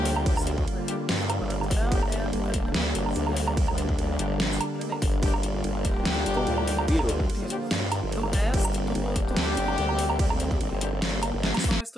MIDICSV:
0, 0, Header, 1, 5, 480
1, 0, Start_track
1, 0, Key_signature, -2, "minor"
1, 0, Tempo, 413793
1, 303, Time_signature, 4, 2, 24, 8
1, 13696, End_track
2, 0, Start_track
2, 0, Title_t, "Brass ensemble"
2, 0, Program_c, 0, 61
2, 0, Note_on_c, 0, 55, 111
2, 0, Note_on_c, 0, 62, 102
2, 0, Note_on_c, 0, 67, 120
2, 276, Note_off_c, 0, 55, 0
2, 276, Note_off_c, 0, 62, 0
2, 276, Note_off_c, 0, 67, 0
2, 303, Note_on_c, 0, 55, 84
2, 303, Note_on_c, 0, 62, 73
2, 303, Note_on_c, 0, 67, 93
2, 378, Note_off_c, 0, 55, 0
2, 378, Note_off_c, 0, 62, 0
2, 379, Note_off_c, 0, 67, 0
2, 1023, Note_on_c, 0, 55, 80
2, 1023, Note_on_c, 0, 62, 75
2, 1023, Note_on_c, 0, 67, 89
2, 1098, Note_off_c, 0, 55, 0
2, 1098, Note_off_c, 0, 62, 0
2, 1098, Note_off_c, 0, 67, 0
2, 2223, Note_on_c, 0, 55, 83
2, 2223, Note_on_c, 0, 62, 73
2, 2223, Note_on_c, 0, 67, 89
2, 2344, Note_off_c, 0, 55, 0
2, 2344, Note_off_c, 0, 62, 0
2, 2344, Note_off_c, 0, 67, 0
2, 4863, Note_on_c, 0, 55, 79
2, 4863, Note_on_c, 0, 62, 72
2, 4863, Note_on_c, 0, 67, 86
2, 4938, Note_off_c, 0, 55, 0
2, 4938, Note_off_c, 0, 62, 0
2, 4938, Note_off_c, 0, 67, 0
2, 6063, Note_on_c, 0, 55, 81
2, 6063, Note_on_c, 0, 62, 75
2, 6063, Note_on_c, 0, 67, 92
2, 6183, Note_off_c, 0, 62, 0
2, 6183, Note_off_c, 0, 67, 0
2, 6184, Note_off_c, 0, 55, 0
2, 6783, Note_on_c, 0, 55, 113
2, 6783, Note_on_c, 0, 62, 101
2, 6783, Note_on_c, 0, 67, 121
2, 7956, Note_off_c, 0, 55, 0
2, 7956, Note_off_c, 0, 62, 0
2, 7956, Note_off_c, 0, 67, 0
2, 7983, Note_on_c, 0, 55, 84
2, 7983, Note_on_c, 0, 62, 76
2, 7983, Note_on_c, 0, 67, 92
2, 8058, Note_off_c, 0, 62, 0
2, 8058, Note_off_c, 0, 67, 0
2, 8059, Note_off_c, 0, 55, 0
2, 8703, Note_on_c, 0, 55, 77
2, 8703, Note_on_c, 0, 62, 73
2, 8703, Note_on_c, 0, 67, 87
2, 8778, Note_off_c, 0, 62, 0
2, 8779, Note_off_c, 0, 55, 0
2, 8779, Note_off_c, 0, 67, 0
2, 9903, Note_on_c, 0, 55, 82
2, 9903, Note_on_c, 0, 62, 75
2, 9903, Note_on_c, 0, 67, 89
2, 10024, Note_off_c, 0, 55, 0
2, 10024, Note_off_c, 0, 62, 0
2, 10024, Note_off_c, 0, 67, 0
2, 10623, Note_on_c, 0, 55, 108
2, 10623, Note_on_c, 0, 62, 101
2, 10623, Note_on_c, 0, 67, 124
2, 11796, Note_off_c, 0, 55, 0
2, 11796, Note_off_c, 0, 62, 0
2, 11796, Note_off_c, 0, 67, 0
2, 11824, Note_on_c, 0, 55, 85
2, 11824, Note_on_c, 0, 62, 76
2, 11824, Note_on_c, 0, 67, 89
2, 11899, Note_off_c, 0, 55, 0
2, 11899, Note_off_c, 0, 62, 0
2, 11899, Note_off_c, 0, 67, 0
2, 12544, Note_on_c, 0, 55, 79
2, 12544, Note_on_c, 0, 62, 70
2, 12544, Note_on_c, 0, 67, 88
2, 12619, Note_off_c, 0, 55, 0
2, 12619, Note_off_c, 0, 62, 0
2, 12619, Note_off_c, 0, 67, 0
2, 13696, End_track
3, 0, Start_track
3, 0, Title_t, "Supersaw synth"
3, 0, Program_c, 1, 81
3, 0, Note_on_c, 1, 50, 84
3, 0, Note_on_c, 1, 55, 76
3, 0, Note_on_c, 1, 58, 77
3, 0, Note_on_c, 1, 65, 87
3, 2209, Note_off_c, 1, 65, 0
3, 2223, Note_on_c, 1, 62, 92
3, 6050, Note_off_c, 1, 62, 0
3, 6063, Note_on_c, 1, 65, 90
3, 9890, Note_off_c, 1, 65, 0
3, 9904, Note_on_c, 1, 60, 87
3, 13696, Note_off_c, 1, 50, 0
3, 13696, Note_off_c, 1, 55, 0
3, 13696, Note_off_c, 1, 58, 0
3, 13696, Note_off_c, 1, 60, 0
3, 13696, End_track
4, 0, Start_track
4, 0, Title_t, "Wobble bass"
4, 0, Program_c, 2, 39
4, 0, Note_on_c, 2, 38, 94
4, 765, Note_off_c, 2, 38, 0
4, 1263, Note_on_c, 2, 43, 94
4, 1610, Note_off_c, 2, 43, 0
4, 1630, Note_on_c, 2, 31, 100
4, 2205, Note_off_c, 2, 31, 0
4, 2223, Note_on_c, 2, 31, 98
4, 2685, Note_off_c, 2, 31, 0
4, 2703, Note_on_c, 2, 31, 100
4, 3165, Note_off_c, 2, 31, 0
4, 3183, Note_on_c, 2, 38, 99
4, 3405, Note_off_c, 2, 38, 0
4, 3423, Note_on_c, 2, 31, 100
4, 3645, Note_off_c, 2, 31, 0
4, 3663, Note_on_c, 2, 38, 93
4, 4605, Note_off_c, 2, 38, 0
4, 4623, Note_on_c, 2, 38, 102
4, 4845, Note_off_c, 2, 38, 0
4, 4863, Note_on_c, 2, 31, 99
4, 5325, Note_off_c, 2, 31, 0
4, 5823, Note_on_c, 2, 31, 99
4, 6045, Note_off_c, 2, 31, 0
4, 6063, Note_on_c, 2, 31, 100
4, 6525, Note_off_c, 2, 31, 0
4, 6543, Note_on_c, 2, 31, 101
4, 7005, Note_off_c, 2, 31, 0
4, 7023, Note_on_c, 2, 38, 98
4, 7245, Note_off_c, 2, 38, 0
4, 7263, Note_on_c, 2, 31, 94
4, 7485, Note_off_c, 2, 31, 0
4, 7503, Note_on_c, 2, 38, 91
4, 8445, Note_off_c, 2, 38, 0
4, 8943, Note_on_c, 2, 43, 95
4, 9290, Note_off_c, 2, 43, 0
4, 9311, Note_on_c, 2, 31, 96
4, 9885, Note_off_c, 2, 31, 0
4, 9903, Note_on_c, 2, 31, 101
4, 10365, Note_off_c, 2, 31, 0
4, 10383, Note_on_c, 2, 31, 98
4, 10845, Note_off_c, 2, 31, 0
4, 10863, Note_on_c, 2, 38, 99
4, 11085, Note_off_c, 2, 38, 0
4, 11103, Note_on_c, 2, 31, 98
4, 11325, Note_off_c, 2, 31, 0
4, 11343, Note_on_c, 2, 38, 92
4, 12285, Note_off_c, 2, 38, 0
4, 12303, Note_on_c, 2, 32, 104
4, 12410, Note_off_c, 2, 32, 0
4, 12431, Note_on_c, 2, 31, 100
4, 13130, Note_off_c, 2, 31, 0
4, 13151, Note_on_c, 2, 31, 99
4, 13371, Note_off_c, 2, 31, 0
4, 13696, End_track
5, 0, Start_track
5, 0, Title_t, "Drums"
5, 63, Note_on_c, 9, 46, 101
5, 179, Note_off_c, 9, 46, 0
5, 190, Note_on_c, 9, 77, 80
5, 303, Note_on_c, 9, 36, 127
5, 303, Note_on_c, 9, 51, 66
5, 306, Note_off_c, 9, 77, 0
5, 419, Note_off_c, 9, 36, 0
5, 419, Note_off_c, 9, 51, 0
5, 430, Note_on_c, 9, 77, 81
5, 543, Note_on_c, 9, 42, 84
5, 546, Note_off_c, 9, 77, 0
5, 659, Note_off_c, 9, 42, 0
5, 671, Note_on_c, 9, 36, 68
5, 783, Note_on_c, 9, 51, 44
5, 787, Note_off_c, 9, 36, 0
5, 899, Note_off_c, 9, 51, 0
5, 1023, Note_on_c, 9, 42, 87
5, 1139, Note_off_c, 9, 42, 0
5, 1263, Note_on_c, 9, 38, 127
5, 1263, Note_on_c, 9, 51, 68
5, 1379, Note_off_c, 9, 38, 0
5, 1379, Note_off_c, 9, 51, 0
5, 1503, Note_on_c, 9, 42, 88
5, 1503, Note_on_c, 9, 77, 82
5, 1619, Note_off_c, 9, 42, 0
5, 1619, Note_off_c, 9, 77, 0
5, 1743, Note_on_c, 9, 51, 48
5, 1859, Note_off_c, 9, 51, 0
5, 1871, Note_on_c, 9, 77, 50
5, 1983, Note_on_c, 9, 36, 113
5, 1983, Note_on_c, 9, 46, 102
5, 1987, Note_off_c, 9, 77, 0
5, 2099, Note_off_c, 9, 36, 0
5, 2099, Note_off_c, 9, 46, 0
5, 2223, Note_on_c, 9, 36, 127
5, 2223, Note_on_c, 9, 51, 65
5, 2339, Note_off_c, 9, 36, 0
5, 2339, Note_off_c, 9, 51, 0
5, 2350, Note_on_c, 9, 77, 81
5, 2463, Note_on_c, 9, 42, 83
5, 2466, Note_off_c, 9, 77, 0
5, 2579, Note_off_c, 9, 42, 0
5, 2703, Note_on_c, 9, 51, 46
5, 2819, Note_off_c, 9, 51, 0
5, 2943, Note_on_c, 9, 36, 64
5, 2943, Note_on_c, 9, 42, 85
5, 3059, Note_off_c, 9, 36, 0
5, 3059, Note_off_c, 9, 42, 0
5, 3183, Note_on_c, 9, 38, 127
5, 3183, Note_on_c, 9, 51, 64
5, 3299, Note_off_c, 9, 38, 0
5, 3299, Note_off_c, 9, 51, 0
5, 3423, Note_on_c, 9, 42, 85
5, 3539, Note_off_c, 9, 42, 0
5, 3551, Note_on_c, 9, 77, 51
5, 3663, Note_on_c, 9, 51, 47
5, 3667, Note_off_c, 9, 77, 0
5, 3779, Note_off_c, 9, 51, 0
5, 3791, Note_on_c, 9, 77, 54
5, 3903, Note_on_c, 9, 46, 93
5, 3907, Note_off_c, 9, 77, 0
5, 4019, Note_off_c, 9, 46, 0
5, 4031, Note_on_c, 9, 77, 83
5, 4143, Note_on_c, 9, 36, 126
5, 4143, Note_on_c, 9, 51, 64
5, 4147, Note_off_c, 9, 77, 0
5, 4259, Note_off_c, 9, 36, 0
5, 4259, Note_off_c, 9, 51, 0
5, 4271, Note_on_c, 9, 77, 87
5, 4383, Note_on_c, 9, 42, 78
5, 4387, Note_off_c, 9, 77, 0
5, 4499, Note_off_c, 9, 42, 0
5, 4510, Note_on_c, 9, 36, 67
5, 4623, Note_on_c, 9, 51, 46
5, 4626, Note_off_c, 9, 36, 0
5, 4739, Note_off_c, 9, 51, 0
5, 4863, Note_on_c, 9, 42, 83
5, 4979, Note_off_c, 9, 42, 0
5, 5103, Note_on_c, 9, 38, 127
5, 5103, Note_on_c, 9, 51, 63
5, 5219, Note_off_c, 9, 38, 0
5, 5219, Note_off_c, 9, 51, 0
5, 5343, Note_on_c, 9, 42, 83
5, 5343, Note_on_c, 9, 77, 83
5, 5459, Note_off_c, 9, 42, 0
5, 5459, Note_off_c, 9, 77, 0
5, 5583, Note_on_c, 9, 51, 48
5, 5699, Note_off_c, 9, 51, 0
5, 5711, Note_on_c, 9, 77, 55
5, 5823, Note_on_c, 9, 36, 109
5, 5823, Note_on_c, 9, 46, 90
5, 5827, Note_off_c, 9, 77, 0
5, 5939, Note_off_c, 9, 36, 0
5, 5939, Note_off_c, 9, 46, 0
5, 6063, Note_on_c, 9, 36, 121
5, 6063, Note_on_c, 9, 51, 66
5, 6179, Note_off_c, 9, 36, 0
5, 6179, Note_off_c, 9, 51, 0
5, 6191, Note_on_c, 9, 77, 87
5, 6303, Note_on_c, 9, 42, 74
5, 6307, Note_off_c, 9, 77, 0
5, 6419, Note_off_c, 9, 42, 0
5, 6543, Note_on_c, 9, 51, 45
5, 6659, Note_off_c, 9, 51, 0
5, 6783, Note_on_c, 9, 36, 61
5, 6783, Note_on_c, 9, 42, 82
5, 6899, Note_off_c, 9, 36, 0
5, 6899, Note_off_c, 9, 42, 0
5, 7023, Note_on_c, 9, 38, 122
5, 7023, Note_on_c, 9, 51, 68
5, 7139, Note_off_c, 9, 38, 0
5, 7139, Note_off_c, 9, 51, 0
5, 7263, Note_on_c, 9, 42, 80
5, 7379, Note_off_c, 9, 42, 0
5, 7391, Note_on_c, 9, 77, 55
5, 7503, Note_on_c, 9, 51, 49
5, 7507, Note_off_c, 9, 77, 0
5, 7619, Note_off_c, 9, 51, 0
5, 7630, Note_on_c, 9, 77, 58
5, 7743, Note_on_c, 9, 46, 93
5, 7746, Note_off_c, 9, 77, 0
5, 7859, Note_off_c, 9, 46, 0
5, 7871, Note_on_c, 9, 77, 88
5, 7983, Note_on_c, 9, 36, 120
5, 7983, Note_on_c, 9, 51, 69
5, 7987, Note_off_c, 9, 77, 0
5, 8099, Note_off_c, 9, 36, 0
5, 8099, Note_off_c, 9, 51, 0
5, 8111, Note_on_c, 9, 77, 86
5, 8223, Note_on_c, 9, 42, 74
5, 8227, Note_off_c, 9, 77, 0
5, 8339, Note_off_c, 9, 42, 0
5, 8351, Note_on_c, 9, 36, 63
5, 8463, Note_on_c, 9, 51, 49
5, 8467, Note_off_c, 9, 36, 0
5, 8579, Note_off_c, 9, 51, 0
5, 8703, Note_on_c, 9, 42, 79
5, 8819, Note_off_c, 9, 42, 0
5, 8943, Note_on_c, 9, 38, 117
5, 8943, Note_on_c, 9, 51, 71
5, 9059, Note_off_c, 9, 38, 0
5, 9059, Note_off_c, 9, 51, 0
5, 9183, Note_on_c, 9, 42, 81
5, 9183, Note_on_c, 9, 77, 88
5, 9299, Note_off_c, 9, 42, 0
5, 9299, Note_off_c, 9, 77, 0
5, 9423, Note_on_c, 9, 51, 50
5, 9539, Note_off_c, 9, 51, 0
5, 9551, Note_on_c, 9, 77, 56
5, 9663, Note_on_c, 9, 36, 109
5, 9663, Note_on_c, 9, 46, 101
5, 9667, Note_off_c, 9, 77, 0
5, 9779, Note_off_c, 9, 36, 0
5, 9779, Note_off_c, 9, 46, 0
5, 9903, Note_on_c, 9, 36, 114
5, 9903, Note_on_c, 9, 51, 74
5, 10019, Note_off_c, 9, 36, 0
5, 10019, Note_off_c, 9, 51, 0
5, 10031, Note_on_c, 9, 77, 82
5, 10143, Note_on_c, 9, 42, 79
5, 10147, Note_off_c, 9, 77, 0
5, 10259, Note_off_c, 9, 42, 0
5, 10383, Note_on_c, 9, 51, 47
5, 10499, Note_off_c, 9, 51, 0
5, 10623, Note_on_c, 9, 36, 60
5, 10623, Note_on_c, 9, 42, 82
5, 10739, Note_off_c, 9, 36, 0
5, 10739, Note_off_c, 9, 42, 0
5, 10864, Note_on_c, 9, 38, 116
5, 10864, Note_on_c, 9, 51, 70
5, 10980, Note_off_c, 9, 38, 0
5, 10980, Note_off_c, 9, 51, 0
5, 11103, Note_on_c, 9, 42, 80
5, 11219, Note_off_c, 9, 42, 0
5, 11231, Note_on_c, 9, 77, 57
5, 11343, Note_on_c, 9, 51, 52
5, 11347, Note_off_c, 9, 77, 0
5, 11459, Note_off_c, 9, 51, 0
5, 11471, Note_on_c, 9, 77, 54
5, 11584, Note_on_c, 9, 46, 99
5, 11587, Note_off_c, 9, 77, 0
5, 11700, Note_off_c, 9, 46, 0
5, 11711, Note_on_c, 9, 77, 80
5, 11823, Note_on_c, 9, 36, 120
5, 11824, Note_on_c, 9, 51, 73
5, 11827, Note_off_c, 9, 77, 0
5, 11939, Note_off_c, 9, 36, 0
5, 11940, Note_off_c, 9, 51, 0
5, 11951, Note_on_c, 9, 77, 80
5, 12063, Note_on_c, 9, 42, 78
5, 12067, Note_off_c, 9, 77, 0
5, 12179, Note_off_c, 9, 42, 0
5, 12191, Note_on_c, 9, 36, 65
5, 12303, Note_on_c, 9, 51, 47
5, 12307, Note_off_c, 9, 36, 0
5, 12419, Note_off_c, 9, 51, 0
5, 12543, Note_on_c, 9, 42, 85
5, 12659, Note_off_c, 9, 42, 0
5, 12783, Note_on_c, 9, 38, 118
5, 12783, Note_on_c, 9, 51, 69
5, 12899, Note_off_c, 9, 38, 0
5, 12899, Note_off_c, 9, 51, 0
5, 13023, Note_on_c, 9, 42, 83
5, 13023, Note_on_c, 9, 77, 82
5, 13139, Note_off_c, 9, 42, 0
5, 13139, Note_off_c, 9, 77, 0
5, 13263, Note_on_c, 9, 38, 72
5, 13263, Note_on_c, 9, 51, 51
5, 13379, Note_off_c, 9, 38, 0
5, 13379, Note_off_c, 9, 51, 0
5, 13391, Note_on_c, 9, 42, 38
5, 13391, Note_on_c, 9, 77, 55
5, 13423, Note_on_c, 9, 38, 87
5, 13503, Note_on_c, 9, 36, 104
5, 13503, Note_on_c, 9, 46, 105
5, 13507, Note_off_c, 9, 42, 0
5, 13507, Note_off_c, 9, 77, 0
5, 13539, Note_off_c, 9, 38, 0
5, 13583, Note_on_c, 9, 38, 101
5, 13619, Note_off_c, 9, 36, 0
5, 13619, Note_off_c, 9, 46, 0
5, 13696, Note_off_c, 9, 38, 0
5, 13696, End_track
0, 0, End_of_file